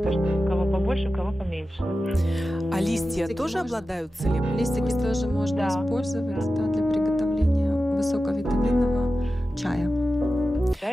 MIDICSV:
0, 0, Header, 1, 4, 480
1, 0, Start_track
1, 0, Tempo, 1050788
1, 15, Time_signature, 4, 2, 24, 8
1, 4902, End_track
2, 0, Start_track
2, 0, Title_t, "Grand piano"
2, 0, Program_c, 0, 0
2, 0, Control_c, 0, 64, 127
2, 21, Control_c, 0, 64, 0
2, 21, Note_on_c, 0, 52, 39
2, 25, Note_on_c, 0, 69, 35
2, 27, Note_on_c, 0, 62, 36
2, 27, Note_on_c, 0, 67, 36
2, 29, Note_on_c, 0, 72, 46
2, 102, Control_c, 0, 64, 127
2, 816, Note_on_c, 0, 60, 36
2, 822, Note_on_c, 0, 64, 31
2, 827, Note_on_c, 0, 70, 36
2, 831, Note_on_c, 0, 74, 41
2, 1916, Note_on_c, 0, 51, 35
2, 1930, Note_on_c, 0, 56, 36
2, 1938, Note_off_c, 0, 60, 0
2, 1940, Note_off_c, 0, 52, 0
2, 1940, Note_off_c, 0, 64, 0
2, 1941, Note_off_c, 0, 69, 0
2, 1941, Control_c, 0, 64, 0
2, 1942, Note_off_c, 0, 62, 0
2, 1942, Note_off_c, 0, 67, 0
2, 1942, Note_on_c, 0, 61, 36
2, 1943, Note_off_c, 0, 70, 0
2, 1944, Note_off_c, 0, 72, 0
2, 1945, Note_off_c, 0, 74, 0
2, 1954, Note_on_c, 0, 66, 35
2, 1968, Note_on_c, 0, 70, 45
2, 2012, Control_c, 0, 64, 127
2, 2897, Note_on_c, 0, 46, 34
2, 2900, Note_on_c, 0, 63, 32
2, 2907, Note_on_c, 0, 68, 34
2, 2909, Note_on_c, 0, 71, 35
2, 3849, Note_off_c, 0, 51, 0
2, 3856, Note_off_c, 0, 56, 0
2, 3858, Note_on_c, 0, 54, 42
2, 3859, Note_off_c, 0, 46, 0
2, 3859, Note_on_c, 0, 59, 38
2, 3860, Note_off_c, 0, 63, 0
2, 3860, Note_off_c, 0, 68, 0
2, 3860, Note_on_c, 0, 62, 38
2, 3861, Note_on_c, 0, 64, 39
2, 3862, Note_off_c, 0, 61, 0
2, 3865, Note_off_c, 0, 71, 0
2, 3866, Control_c, 0, 64, 0
2, 3867, Note_on_c, 0, 68, 47
2, 3868, Note_off_c, 0, 66, 0
2, 3875, Note_off_c, 0, 70, 0
2, 3934, Control_c, 0, 64, 127
2, 4655, Note_off_c, 0, 59, 0
2, 4662, Note_on_c, 0, 59, 37
2, 4667, Note_on_c, 0, 73, 32
2, 4674, Note_on_c, 0, 66, 38
2, 4902, Note_off_c, 0, 54, 0
2, 4902, Note_off_c, 0, 59, 0
2, 4902, Note_off_c, 0, 62, 0
2, 4902, Note_off_c, 0, 64, 0
2, 4902, Note_off_c, 0, 66, 0
2, 4902, Note_off_c, 0, 68, 0
2, 4902, Note_off_c, 0, 73, 0
2, 4902, End_track
3, 0, Start_track
3, 0, Title_t, "Trombone"
3, 0, Program_c, 1, 57
3, 0, Note_on_c, 1, 56, 87
3, 53, Note_on_c, 1, 55, 83
3, 60, Note_off_c, 1, 56, 0
3, 670, Note_off_c, 1, 55, 0
3, 848, Note_on_c, 1, 55, 66
3, 1007, Note_on_c, 1, 52, 72
3, 1014, Note_off_c, 1, 55, 0
3, 1795, Note_off_c, 1, 52, 0
3, 1966, Note_on_c, 1, 59, 83
3, 2435, Note_on_c, 1, 61, 73
3, 2442, Note_off_c, 1, 59, 0
3, 2906, Note_on_c, 1, 62, 52
3, 2912, Note_off_c, 1, 61, 0
3, 2927, Note_on_c, 1, 63, 87
3, 2933, Note_off_c, 1, 62, 0
3, 3393, Note_off_c, 1, 63, 0
3, 3405, Note_on_c, 1, 61, 82
3, 3854, Note_off_c, 1, 61, 0
3, 3882, Note_on_c, 1, 59, 87
3, 4251, Note_off_c, 1, 59, 0
3, 4357, Note_on_c, 1, 62, 74
3, 4839, Note_on_c, 1, 66, 100
3, 4846, Note_off_c, 1, 62, 0
3, 4902, Note_off_c, 1, 66, 0
3, 4902, End_track
4, 0, Start_track
4, 0, Title_t, "Upright bass"
4, 0, Program_c, 2, 32
4, 13, Note_on_c, 2, 36, 74
4, 635, Note_off_c, 2, 36, 0
4, 656, Note_on_c, 2, 40, 44
4, 804, Note_off_c, 2, 40, 0
4, 817, Note_on_c, 2, 43, 52
4, 964, Note_off_c, 2, 43, 0
4, 975, Note_on_c, 2, 40, 70
4, 1918, Note_off_c, 2, 40, 0
4, 1937, Note_on_c, 2, 35, 71
4, 2399, Note_off_c, 2, 35, 0
4, 2420, Note_on_c, 2, 42, 60
4, 2882, Note_off_c, 2, 42, 0
4, 2901, Note_on_c, 2, 30, 64
4, 3362, Note_off_c, 2, 30, 0
4, 3384, Note_on_c, 2, 39, 69
4, 3843, Note_off_c, 2, 39, 0
4, 3861, Note_on_c, 2, 28, 68
4, 4322, Note_off_c, 2, 28, 0
4, 4340, Note_on_c, 2, 35, 54
4, 4800, Note_off_c, 2, 35, 0
4, 4818, Note_on_c, 2, 35, 64
4, 4902, Note_off_c, 2, 35, 0
4, 4902, End_track
0, 0, End_of_file